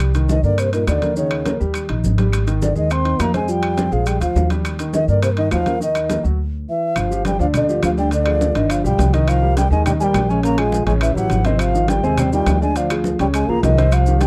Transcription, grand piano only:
0.15 D#3 D#4
0.44 A#3 A#4
0.73 D#4 D#5
1.02 A#3 A#4
1.17 D#3 D#4
1.45 A#3 A#4
1.60 G3 G4
1.89 D#4 D#5
2.18 G3 G4
2.47 D#3 D#4
2.75 G#3 G#4
3.05 D#4 D#5
3.34 C4 C5
3.48 F3 F4
3.77 C4 C5
3.92 G#3 G#4
4.20 F4 F5
4.51 G3 G4
4.79 D#3 D#4
5.09 A#3 A#4
5.38 D#4 D#5
5.66 A#3 A#4
5.80 D#3 D#4
6.09 A#3 A#4
6.23 F#3 F#4
7.11 F3 F4 G4
7.40 D3 D4 D5
7.54 D3 D4 D5
7.69 F3 F4 G4
7.98 D3 D4 D5
8.12 D3 D4 D5
8.27 F3 F4 G#4
8.55 D3 D4 D5
8.84 F3 F4 G4
9.13 D#3 D#4 D#5
9.42 G3 G4 A#4
9.72 D#3 D#4 D#5
9.87 D#3 D#4 D#5
10.01 G3 G4 A#4
10.30 C#3 C#4 C#5
10.44 C#3 C#4 C#5
10.58 F3 F4 G#4
10.86 C#3 C#4 C#5
11.16 E3 E4 G4
11.46 C3 C4 C5
11.74 D#3 D#4 F4
12.03 C3 C4 C5
12.19 C3 C4 C5
12.33 D#3 D#4 F4
12.62 D3 D4 D5
12.76 D3 D4 D5
12.91 F3 F4 G#4
13.20 C#3 C#4 C#5
13.49 F3 F4 G#4
13.78 C3 C4 C5
14.07 D#3 D#4 G4

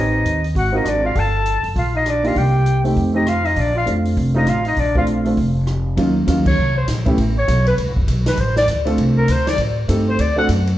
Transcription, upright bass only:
Already playing: A1
0.25 D#2
0.55 G#1
0.85 G#1
1.16 G1
1.63 F#1
1.76 A#1
2.36 C2
2.96 F2
3.57 A#1
3.87 F2
4.17 F1
4.47 A1
4.77 A#1
5.37 F1
5.98 D#2
6.27 D#2
6.58 C2
6.88 A#1
7.18 A1
7.48 B1
7.87 A1
7.98 G1
8.08 B1
8.38 A1
8.68 D2
8.98 C2
9.28 D2
9.58 A2
9.89 G2
10.19 D2
10.49 F#2

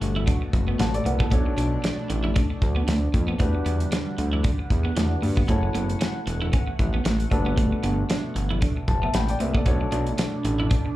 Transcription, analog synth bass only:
0.01 G1
0.53 F#1
0.79 A1
1.05 C2
1.32 B1
1.57 B1
2.09 A1
2.62 D2
2.88 D2
3.14 F2
3.40 E2
3.66 E2
4.18 D2
4.70 E2
4.96 E2
5.23 G2
5.49 F#1
5.75 F#1
6.27 E1
6.79 A1
7.05 A1
7.32 G1
7.83 G1
8.35 G1
8.88 F#1
9.14 A1
9.40 C2
9.66 B1
9.92 B1
10.44 A1

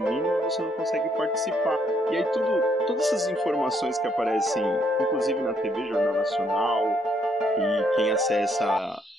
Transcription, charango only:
0.06 E4 A4 C5 E5 A5
0.24 E4 A4 A5
0.42 E4 A4 E5 A5
0.59 E4 A4 C5 E5 A5
0.78 E4 A4 E5 A5
0.97 E4 A4 A5
1.15 E4 A4 E5 A5
1.34 E4 A4 C5 E5 A5
1.51 E4 A4 C5 E5 A5
1.71 E4 A4 A5
1.87 E4 A4 E5 A5
2.07 E4 A4 C5 E5 A5
2.24 E4 A4 E5 A5
2.43 E4 A4 A5
2.61 E4 A4 E5 A5
2.80 E4 A4 C5 E5 A5
2.98 A4 C5 F5
3.16 C5 F5
3.35 A4 C5 F5
3.53 A4 C5 F5
3.71 A4 C5 F5
3.89 C5 F5
4.07 A4 C5 F5
4.25 A4 C5 F5
4.46 E4 A4 C5 E5 A5
4.63 E4 A4 A5
4.81 E4 A4 E5 A5
5.00 E4 A4 C5 E5 A5
5.19 E4 A4 E5 A5
5.36 E4 A4 A5
5.56 E4 A4 E5 A5
5.74 E4 A4 C5 E5 A5
5.93 A4 D5 F5
6.12 D5 F5
6.30 A4 D5 F5
6.49 A4 D5 F5
6.67 A4 D5 F5
6.84 D5 F5
7.04 A4 D5 F5
7.23 A4 D5 F5
7.40 A4 D5 F5
7.60 D5 F5
7.77 A4 D5 F5
7.96 A4 D5 F5
8.13 A4 D5 F5
8.33 D5 F5
8.50 A4 D5 F5
8.68 A4 D5 F5

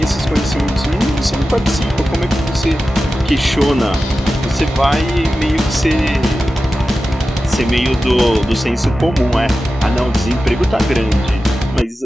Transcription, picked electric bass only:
0.03 C2
0.20 C2
0.35 C2
0.52 C2
0.68 C2
0.85 C2
1.01 C2
1.17 C2
1.34 C2
1.49 C2
1.66 C2
1.82 C2
1.98 C2
2.14 C2
2.31 C2
2.63 C2
2.80 C2
2.96 C2
3.13 C2
3.28 C2
3.44 C2
3.61 C2
3.77 C2
3.94 C2
4.10 C2
4.26 C2
4.43 C2
4.59 C2
4.76 C2
4.92 C2
5.25 C2
5.42 C2
5.58 C2
5.75 C2
5.91 C2
6.07 C2
6.23 C2
6.40 C2
6.56 C2
6.73 C2
6.89 C2
7.04 C2
7.20 C2
7.37 C2
7.52 C2
7.86 C2
8.02 C2
8.19 C2
8.35 C2
8.51 C2
8.68 C2
8.84 C2
9.00 C2
9.16 C2
9.33 C3
9.49 C2
9.66 C2
9.82 C2
9.99 C2
10.15 F2
10.31 C2
10.47 C2
10.80 C2
10.96 C2
11.12 C2
11.28 A#1
11.45 C2
11.62 C2
11.78 C2

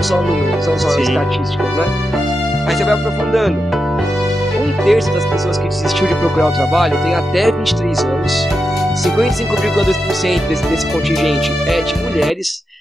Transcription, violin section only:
Already playing: B4
0.26 A4
0.53 B4
0.80 B4
1.60 D5
2.14 F5
2.68 F5
4.00 B4
4.52 A4
4.79 B4
5.05 B4
5.85 D5
6.38 F#5
6.92 F#5
8.25 E5
8.51 F#5
9.04 G5
9.32 E5
10.38 D5
10.64 E5
10.91 D5

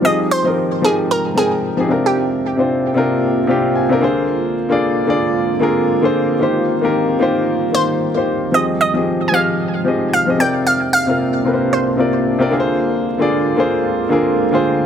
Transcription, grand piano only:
0.02 F3 C4 D#4 G4 G#4
0.44 F3 C4 D#4 G4 A#4
0.82 F3 C4 D#4 G4 A#4
1.35 F3 C4 D#4 A#4 G5
1.77 F3 C4 D#4 G4 G#4
1.88 C3 C4 D4 F4 A#4
2.56 C3 C4 D4 F4 C5
2.94 C3 C4 D4 F4 A#4
3.47 C3 C4 D4 F4 G4 F5
3.75 G#5
3.89 C3 C4 D4 F4 A#4
4.00 D3 A#3 F4 G#4 C5
4.69 D3 A#3 F4 G#4 D5
5.06 D3 A#3 F4 G#4 D5
5.60 D3 A#3 F4 G#4 A#4
6.02 D3 A#3 F4 G#4 C5
6.39 D#3 A#3 F4 G4 C5
6.81 D#3 A#3 F4 G4 A#4
7.19 D#3 A#3 F4 G4 C5
7.72 D#3 A#3 F4 G4 C5
8.14 D#3 A#3 F4 G4 C5
8.52 F3 C4 G4 G#4 D#5
8.93 F3 C4 G4 G#4 D#5
9.31 F3 C4 G4 G#4 D#5
9.84 F3 C4 G4 G#4 D#5
10.26 F3 C4 G4 G#4 D#5
10.38 C3 C4 F4 A#4 D5
11.06 C3 C4 F4 A#4 F5
11.44 C3 C4 F4 A#4 B4
11.54 C5
11.97 C3 C4 F4 A#4 D5
12.39 C3 C4 F4 A#4 D5
12.50 D3 A#3 F4 G#4 A#4
12.60 C5
13.18 D3 A#3 F4 G#4 D5
13.56 D3 A#3 F4 G#4 C5
14.09 D3 A#3 F4 G#4 A#4
14.51 D3 A#3 F4 G#4 C5

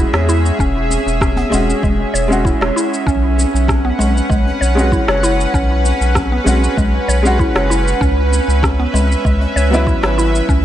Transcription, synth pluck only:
Already playing: E4
0.14 C#5
0.29 E4
0.60 C#4
1.21 C#4
1.37 B3
1.52 G#3
1.83 G#3
2.14 C#5
2.45 E4
2.61 C#5
2.76 E4
3.07 C#4
3.69 C#4
3.85 B3
3.99 G#3
4.30 G#3
4.61 C#5
4.92 E4
5.09 C#5
5.23 E4
5.54 C#4
6.16 C#4
6.32 B3
6.46 G#3
6.77 G#3
7.08 C#5
7.39 E4
7.55 C#5
7.70 E4
8.01 C#4
8.63 C#4
8.80 B3
8.94 G#3
9.25 G#3
9.56 C#5
9.87 E4
10.03 C#5
10.18 E4
10.49 C#4

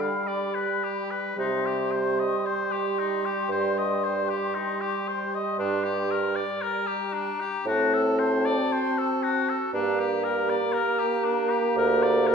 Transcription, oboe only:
0.00 F5
0.27 D5
0.55 B4
0.83 G4
1.11 B4
1.39 D#4
1.66 G4
1.92 C5
2.19 D#5
2.46 C5
2.72 G4
2.99 D#4
3.26 G4
3.51 C5
3.78 D#5
4.03 C5
4.29 G4
4.54 D#4
4.81 G4
5.08 C5
5.34 D#5
5.59 D4
5.84 G4
6.11 A#4
6.36 D5
6.62 A#4
6.87 G4
7.14 D4
7.40 G4
7.67 F#4
7.94 A4
8.19 C5
8.45 D5
8.72 C5
8.98 A4
9.23 F#4
9.49 A4
9.74 D4
9.99 G4
10.24 A#4
10.49 D5
10.73 A#4
10.99 G4
11.24 D4
11.50 G4
11.78 A#4
12.03 D5
12.27 A#4

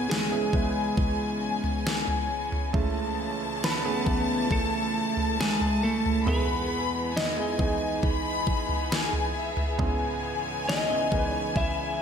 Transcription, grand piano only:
Already playing: C#2 G#2 G#3 B3 C#4 E4 G#4
0.31 G#3 B3 C#4 E4 G#4
0.54 G#3 B3 C#4 E4 B4
2.73 C#2 C#3 G#3 A3 C#4 E4
3.83 G#3 A3 C#4 E4 G#4
4.05 E3 C#4 E4 B4
6.26 E2 B2 G#3 B3 D#4 E4 G#4
7.37 G#3 B3 D#4 E4 G#4
7.58 E3 G#3 B3 D#4 G#4
9.78 C#2 G#2 G#3 B3 C#4 E4 G#4
10.89 G#3 B3 C#4 E4 G#4
11.11 E3 G#3 B3 C#4 A#4
11.18 B4

